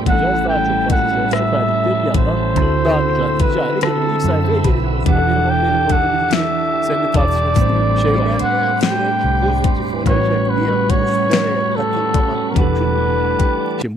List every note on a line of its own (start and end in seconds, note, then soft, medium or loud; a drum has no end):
0.00 0.28 A3 medium
0.00 0.15 D4 medium
0.00 0.52 G4 medium
0.00 0.16 C5 medium
0.05 2.11 A1 loud
0.05 2.52 A2 medium
0.05 1.30 A2 medium
0.05 2.53 G3 medium
0.05 2.54 G3 medium
0.05 0.14 B3 soft
0.05 7.53 E5 medium
0.05 0.46 F#5 loud
0.05 2.55 A5 medium
0.05 5.03 B5 medium
0.05 kick loud
0.05 closed hi-hat medium
0.11 2.55 E4 medium
0.11 2.55 A4 medium
0.15 2.57 C#4 medium
0.28 0.68 G3 medium
0.49 1.10 C#4 soft
0.49 0.87 G5 loud
0.70 1.52 G3 medium
0.90 2.15 F#4 medium
0.90 1.34 F#5 loud
0.90 kick medium
0.90 closed hi-hat medium
1.11 1.73 C#4 medium
1.31 2.65 A2 medium
1.31 2.16 E5 loud
1.31 cross-stick medium
1.31 closed hi-hat medium
1.53 1.94 G3 medium
1.74 2.35 C#4 medium
1.95 2.65 G3 medium
2.14 2.57 A1 medium
2.14 2.80 F#4 medium
2.14 3.43 C5 medium
2.14 kick loud
2.14 closed hi-hat medium
2.37 2.65 C#4 medium
2.55 3.36 D2 medium
2.55 5.02 D3 medium
2.55 3.82 D3 medium
2.55 5.04 C4 medium
2.55 5.03 C4 medium
2.55 5.04 E6 medium
2.55 kick loud
2.55 closed hi-hat medium
2.59 5.04 E4 medium
2.59 5.04 F#4 medium
2.59 5.05 A4 medium
2.77 3.19 C4 medium
2.99 3.61 F#4 medium
3.20 4.01 C4 medium
3.40 4.64 B4 medium
3.40 3.82 B4 medium
3.40 muted fingered electric bass stroke soft
3.40 kick medium
3.40 closed hi-hat medium
3.61 4.23 F#4 medium
3.81 5.06 D3 medium
3.81 4.72 A4 medium
3.81 cross-stick loud
3.81 closed hi-hat medium
4.02 4.43 C4 medium
4.24 4.61 F#2 medium
4.24 4.86 F#4 medium
4.44 5.15 C4 medium
4.64 5.03 B1 medium
4.64 5.89 B4 medium
4.64 kick medium
4.64 closed hi-hat medium
4.87 5.47 F#4 medium
5.04 7.11 E1 medium
5.04 7.51 E3 medium
5.04 6.30 E3 medium
5.04 7.52 D4 medium
5.04 7.53 E4 medium
5.04 10.03 G4 medium
5.04 7.54 A5 soft
5.04 7.54 D6 medium
5.04 kick loud
5.04 closed hi-hat medium
5.09 7.54 G4 medium
5.09 5.16 G#4 medium
5.09 5.51 F#5 loud
5.18 7.58 A4 medium
5.27 5.69 D4 medium
5.47 6.10 G4 medium
5.47 5.93 G5 loud
5.69 6.51 D4 medium
5.89 7.13 A4 medium
5.89 6.35 F#5 loud
5.89 kick medium
5.89 closed hi-hat medium
6.10 6.72 G4 medium
6.30 7.80 E3 medium
6.30 7.16 E5 loud
6.30 snare loud
6.30 closed hi-hat medium
6.51 6.92 D4 medium
6.73 7.35 G4 medium
6.93 7.77 D4 medium
7.14 7.53 E1 medium
7.14 8.01 A4 medium
7.14 8.37 D5 loud
7.14 kick loud
7.14 closed hi-hat medium
7.35 7.97 G4 medium
7.54 8.36 A1 loud
7.54 10.01 A2 medium
7.54 10.02 G3 medium
7.54 8.80 A3 medium
7.54 7.64 B3 medium
7.54 10.04 C5 medium
7.54 12.52 B5 medium
7.54 10.04 D6 medium
7.54 kick loud
7.54 closed hi-hat medium
7.60 10.04 D4 medium
7.60 10.05 C5 medium
7.64 10.06 C4 medium
7.77 8.18 D4 medium
7.98 8.60 G4 medium
8.19 9.00 D4 medium
8.39 9.63 C5 medium
8.39 8.79 F#5 loud
8.39 muted fingered electric bass stroke soft
8.39 closed hi-hat medium
8.60 9.22 G4 medium
8.81 10.26 A3 medium
8.81 9.72 G5 loud
8.81 snare loud
8.81 closed hi-hat medium
9.02 9.41 D4 medium
9.22 9.64 C2 medium
9.22 9.84 G4 medium
9.42 10.14 D4 medium
9.64 10.06 E1 medium
9.64 10.14 C5 medium
9.64 kick loud
9.64 closed hi-hat medium
9.85 10.50 G4 medium
10.04 12.15 A1 medium
10.04 12.51 A2 medium
10.04 11.29 A2 medium
10.04 12.52 G3 medium
10.04 13.82 G3 medium
10.04 12.53 C#4 medium
10.04 13.82 F#5 medium
10.04 12.54 C#6 medium
10.04 kick loud
10.04 closed hi-hat medium
10.08 12.54 F#4 medium
10.08 12.55 B4 medium
10.08 10.51 C#5 medium
10.26 10.68 G3 medium
10.47 11.08 C#4 medium
10.47 10.92 B4 medium
10.68 11.51 G3 medium
10.89 12.13 F#4 medium
10.89 11.77 C#5 medium
10.89 kick medium
10.89 closed hi-hat medium
11.09 11.71 C#4 medium
11.30 12.64 A2 medium
11.30 snare loud
11.30 closed hi-hat medium
11.51 11.92 G3 medium
11.72 12.34 C#4 medium
11.72 12.52 A4 medium
11.93 12.76 G3 medium
12.13 13.39 F#4 medium
12.13 kick loud
12.13 closed hi-hat medium
12.35 12.64 C#4 medium
12.50 13.82 E3 medium
12.50 12.59 A#4 medium
12.55 13.36 E1 loud
12.55 13.80 E3 medium
12.55 13.82 D4 medium
12.55 13.82 B4 medium
12.55 13.82 F#5 medium
12.55 13.82 A5 medium
12.55 13.82 D6 medium
12.55 kick loud
12.55 closed hi-hat medium
12.59 13.82 G4 medium
12.59 13.82 A4 medium
12.76 13.18 A3 medium
12.97 13.60 D4 medium
13.18 13.82 A3 medium
13.39 13.82 G4 medium
13.39 muted fingered electric bass stroke soft
13.39 kick medium
13.39 closed hi-hat medium
13.60 13.82 D4 medium